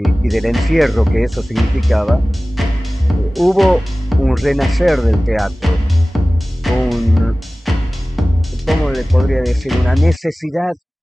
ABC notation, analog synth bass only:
X:1
M:4/4
L:1/16
Q:"Swing 16ths" 1/4=118
K:C#m
V:1 name="Analog synth bass" clef=bass
C,,2 G,,,4- G,,, C,, z2 G,,, z C,,2 C,, z | C,,2 G,,,4- G,,, C,, z4 z G,,,3 | C,,2 G,,,4- G,,, C,, z2 G,,, z C,,2 E,, z | E,,2 E,,,4- E,,, E,, z4 z E,,,3 |
E,,2 E,,,4- E,,, E,, z2 B,,, z E,,2 E,, z |]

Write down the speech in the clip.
y del encierro que eso significaba, hubo un renacer del teatro, un, ¿cómo le podría decir? Una necesidad